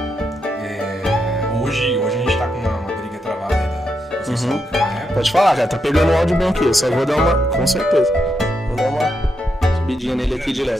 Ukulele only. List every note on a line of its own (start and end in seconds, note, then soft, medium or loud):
0.00 0.19 D4 medium
0.00 0.19 G4 medium
0.00 0.19 A4 loud
0.00 0.17 D5 medium
0.18 0.42 D4 soft
0.18 0.43 A4 soft
0.18 0.43 D5 medium
0.42 0.80 D4 medium
0.42 0.80 G4 medium
0.42 0.79 A4 medium
0.42 0.78 D5 medium
0.79 1.03 D4 soft
0.79 1.03 A4 medium
0.79 1.04 D5 medium
1.03 1.41 E4 medium
1.03 1.41 G4 medium
1.03 1.41 A4 medium
1.03 1.40 C#5 medium
1.41 1.65 E4 soft
1.41 1.65 A4 soft
1.41 1.66 C#5 soft
1.65 2.03 E4 medium
1.65 2.02 G4 medium
1.65 2.01 A4 medium
1.65 2.00 C#5 medium
2.02 2.26 E4 soft
2.02 2.26 A4 soft
2.02 2.26 C#5 medium
2.26 2.64 E4 medium
2.26 2.64 G4 medium
2.26 2.63 A4 loud
2.26 2.62 C#5 loud
2.63 2.87 E4 soft
2.63 2.88 A4 medium
2.63 2.88 C#5 medium
2.87 3.25 E4 medium
2.87 3.25 G4 medium
2.87 3.25 A4 medium
2.87 3.24 C#5 medium
3.25 3.49 E4 soft
3.25 3.49 A4 medium
3.25 3.48 C#5 medium
3.49 3.87 F#4 medium
3.49 3.86 A4 medium
3.49 3.86 C#5 medium
3.49 3.85 D5 medium
3.86 4.10 F#4 soft
3.86 4.11 A4 medium
3.86 4.11 D5 medium
4.11 4.48 F#4 medium
4.11 4.48 A4 medium
4.11 4.48 C#5 medium
4.11 4.46 D5 medium
4.48 4.72 A4 soft
4.48 4.72 D5 soft
4.73 5.10 F#4 medium
4.73 5.09 A4 medium
4.73 5.09 C#5 medium
4.73 5.08 D5 medium
5.09 5.34 F#4 soft
5.09 5.34 A4 soft
5.09 5.33 D5 medium
5.34 5.70 F#4 medium
5.34 5.70 A4 medium
5.34 5.71 C#5 medium
5.34 5.68 D5 medium
5.69 5.94 F#4 soft
5.69 5.94 A4 soft
5.69 5.94 D5 soft
5.94 6.32 E4 medium
5.94 6.31 G#4 medium
5.94 6.31 B4 medium
5.94 6.30 E5 medium
6.31 6.54 E4 soft
6.31 6.55 G#4 soft
6.31 6.56 E5 medium
6.55 6.93 E4 medium
6.55 6.91 G#4 medium
6.55 6.92 B4 medium
6.55 6.91 E5 medium
6.92 7.16 E4 soft
6.92 7.17 G#4 medium
6.92 7.17 E5 medium
7.17 7.54 E4 medium
7.17 7.54 G#4 loud
7.17 7.54 B4 loud
7.17 7.53 E5 medium
7.54 7.77 E4 soft
7.54 7.78 G#4 medium
7.54 7.78 E5 medium
7.78 8.15 E4 medium
7.78 8.14 G#4 medium
7.78 8.15 B4 medium
7.78 8.13 E5 medium
8.14 8.39 E4 soft
8.14 8.39 G#4 soft
8.14 8.39 E5 medium
8.39 8.77 E4 medium
8.39 8.76 G4 medium
8.39 8.76 A4 medium
8.39 8.76 C#5 medium
8.77 9.00 E4 soft
8.77 9.00 A4 soft
8.77 9.00 C#5 medium
9.00 9.38 E4 medium
9.00 9.37 G4 medium
9.00 9.37 A4 medium
9.00 9.36 C#5 medium
9.38 9.61 E4 soft
9.38 9.62 A4 soft
9.38 9.62 C#5 soft
9.62 9.98 E4 medium
9.62 9.98 G4 medium
9.62 9.98 A4 medium
9.62 9.97 C#5 medium